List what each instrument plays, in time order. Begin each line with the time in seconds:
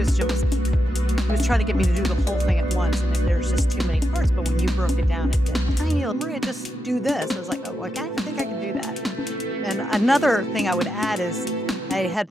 Already playing: sub bass B1, ambient pad A3 B3 D4 F#4 B4
0.07 kick, open hi-hat, low bongo
0.21 kalimba B4, closed hi-hat
0.29 snare
0.43 kick
0.52 open hi-hat, low bongo
0.65 closed hi-hat
0.73 kick
0.96 open hi-hat
1.09 closed hi-hat
1.18 snare
1.30 kalimba E5
1.40 open hi-hat, low bongo
1.52 kick
1.75 low bongo
1.83 kick, open hi-hat
1.97 closed hi-hat
2.05 sub bass B1, snare
2.18 kick, low bongo
2.27 kalimba D5, open hi-hat
2.40 closed hi-hat
2.49 sub bass B1, kick
2.71 open hi-hat
2.93 snare
3.15 open hi-hat
3.28 kick
3.58 kick, open hi-hat, low bongo
3.72 closed hi-hat
3.80 snare
3.93 kick
4.02 open hi-hat, low bongo
4.16 closed hi-hat
4.24 kick
4.46 open hi-hat
4.59 closed hi-hat
4.68 snare
4.89 open hi-hat, low bongo
5.03 kick
5.25 low bongo
5.33 kick, open hi-hat
5.46 closed hi-hat
5.55 snare
5.68 kick, low bongo
5.77 sub bass E2, open hi-hat
5.90 closed hi-hat
5.98 ambient pad A3 C4 E4 F#4 B4, synth texture A3 A4
6.21 closed hi-hat
6.43 snare
6.65 closed hi-hat
7.09 closed hi-hat, low bongo
7.21 kalimba C5, closed hi-hat
7.30 kalimba C5, snare
7.52 closed hi-hat, low bongo
7.65 closed hi-hat
7.96 closed hi-hat
8.18 snare
8.39 kalimba E5, closed hi-hat, low bongo
8.75 low bongo
8.83 closed hi-hat
8.96 closed hi-hat
9.05 snare
9.18 low bongo
9.27 closed hi-hat
9.40 closed hi-hat
9.71 closed hi-hat
9.93 snare
10.15 closed hi-hat
10.59 closed hi-hat, low bongo
10.72 closed hi-hat
10.81 snare
11.03 closed hi-hat, low bongo
11.16 closed hi-hat
11.47 closed hi-hat
11.69 snare
11.91 closed hi-hat, low bongo